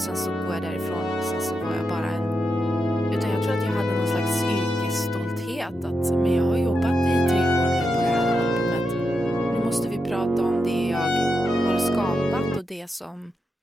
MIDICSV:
0, 0, Header, 1, 6, 480
1, 0, Start_track
1, 0, Tempo, 1020408
1, 760, Time_signature, 4, 2, 24, 8
1, 2683, Tempo, 1050788
1, 5832, End_track
2, 0, Start_track
2, 0, Title_t, "Trumpet section"
2, 0, Program_c, 0, 61
2, 46, Note_on_c, 0, 66, 89
2, 272, Note_off_c, 0, 66, 0
2, 277, Note_on_c, 0, 66, 104
2, 748, Note_off_c, 0, 66, 0
2, 761, Note_on_c, 0, 68, 88
2, 991, Note_off_c, 0, 68, 0
2, 997, Note_on_c, 0, 68, 85
2, 1470, Note_off_c, 0, 68, 0
2, 1480, Note_on_c, 0, 69, 103
2, 1726, Note_off_c, 0, 69, 0
2, 1727, Note_on_c, 0, 71, 112
2, 2683, Note_off_c, 0, 71, 0
2, 3157, Note_on_c, 0, 80, 103
2, 3382, Note_off_c, 0, 80, 0
2, 3392, Note_on_c, 0, 78, 120
2, 3637, Note_off_c, 0, 78, 0
2, 3641, Note_on_c, 0, 77, 121
2, 3878, Note_on_c, 0, 72, 106
2, 3881, Note_off_c, 0, 77, 0
2, 4119, Note_off_c, 0, 72, 0
2, 4119, Note_on_c, 0, 73, 92
2, 4597, Note_off_c, 0, 73, 0
2, 5073, Note_on_c, 0, 78, 124
2, 5300, Note_off_c, 0, 78, 0
2, 5314, Note_on_c, 0, 75, 107
2, 5559, Note_off_c, 0, 75, 0
2, 5560, Note_on_c, 0, 73, 96
2, 5800, Note_on_c, 0, 68, 112
2, 5801, Note_off_c, 0, 73, 0
2, 5832, Note_off_c, 0, 68, 0
2, 5832, End_track
3, 0, Start_track
3, 0, Title_t, "French horn section"
3, 0, Program_c, 1, 60
3, 0, Note_on_c, 1, 63, 59
3, 271, Note_off_c, 1, 63, 0
3, 277, Note_on_c, 1, 63, 68
3, 748, Note_off_c, 1, 63, 0
3, 759, Note_on_c, 1, 64, 81
3, 1721, Note_off_c, 1, 64, 0
3, 1727, Note_on_c, 1, 64, 70
3, 2607, Note_off_c, 1, 64, 0
3, 2687, Note_on_c, 1, 65, 85
3, 3150, Note_off_c, 1, 65, 0
3, 3159, Note_on_c, 1, 65, 88
3, 3632, Note_off_c, 1, 65, 0
3, 3643, Note_on_c, 1, 65, 76
3, 4112, Note_off_c, 1, 65, 0
3, 4122, Note_on_c, 1, 65, 84
3, 4589, Note_off_c, 1, 65, 0
3, 4594, Note_on_c, 1, 65, 94
3, 5064, Note_off_c, 1, 65, 0
3, 5075, Note_on_c, 1, 65, 82
3, 5551, Note_off_c, 1, 65, 0
3, 5557, Note_on_c, 1, 66, 74
3, 5832, Note_off_c, 1, 66, 0
3, 5832, End_track
4, 0, Start_track
4, 0, Title_t, "Euphonium"
4, 0, Program_c, 2, 58
4, 0, Note_on_c, 2, 57, 65
4, 283, Note_off_c, 2, 57, 0
4, 286, Note_on_c, 2, 57, 74
4, 764, Note_on_c, 2, 59, 72
4, 772, Note_off_c, 2, 57, 0
4, 1649, Note_off_c, 2, 59, 0
4, 1729, Note_on_c, 2, 59, 80
4, 2544, Note_off_c, 2, 59, 0
4, 2680, Note_on_c, 2, 60, 84
4, 3138, Note_off_c, 2, 60, 0
4, 3154, Note_on_c, 2, 60, 69
4, 3642, Note_on_c, 2, 58, 85
4, 3649, Note_off_c, 2, 60, 0
4, 4121, Note_off_c, 2, 58, 0
4, 4125, Note_on_c, 2, 58, 80
4, 4590, Note_off_c, 2, 58, 0
4, 4597, Note_on_c, 2, 58, 83
4, 5065, Note_off_c, 2, 58, 0
4, 5074, Note_on_c, 2, 58, 91
4, 5567, Note_on_c, 2, 57, 83
4, 5573, Note_off_c, 2, 58, 0
4, 5832, Note_off_c, 2, 57, 0
4, 5832, End_track
5, 0, Start_track
5, 0, Title_t, "Trombone"
5, 0, Program_c, 3, 57
5, 0, Note_on_c, 3, 54, 69
5, 281, Note_off_c, 3, 54, 0
5, 283, Note_on_c, 3, 54, 76
5, 761, Note_on_c, 3, 52, 72
5, 768, Note_off_c, 3, 54, 0
5, 1727, Note_off_c, 3, 52, 0
5, 1732, Note_on_c, 3, 52, 86
5, 2545, Note_off_c, 3, 52, 0
5, 2685, Note_on_c, 3, 48, 86
5, 3140, Note_off_c, 3, 48, 0
5, 3156, Note_on_c, 3, 48, 90
5, 3641, Note_on_c, 3, 49, 94
5, 3648, Note_off_c, 3, 48, 0
5, 4117, Note_off_c, 3, 49, 0
5, 4119, Note_on_c, 3, 49, 84
5, 4588, Note_off_c, 3, 49, 0
5, 4601, Note_on_c, 3, 49, 85
5, 5067, Note_off_c, 3, 49, 0
5, 5076, Note_on_c, 3, 49, 87
5, 5552, Note_off_c, 3, 49, 0
5, 5564, Note_on_c, 3, 49, 89
5, 5832, Note_off_c, 3, 49, 0
5, 5832, End_track
6, 0, Start_track
6, 0, Title_t, "Tuba"
6, 0, Program_c, 4, 58
6, 0, Note_on_c, 4, 42, 67
6, 758, Note_off_c, 4, 42, 0
6, 761, Note_on_c, 4, 44, 88
6, 2540, Note_off_c, 4, 44, 0
6, 2679, Note_on_c, 4, 41, 87
6, 3620, Note_off_c, 4, 41, 0
6, 3638, Note_on_c, 4, 34, 83
6, 4578, Note_off_c, 4, 34, 0
6, 4598, Note_on_c, 4, 30, 94
6, 5832, Note_off_c, 4, 30, 0
6, 5832, End_track
0, 0, End_of_file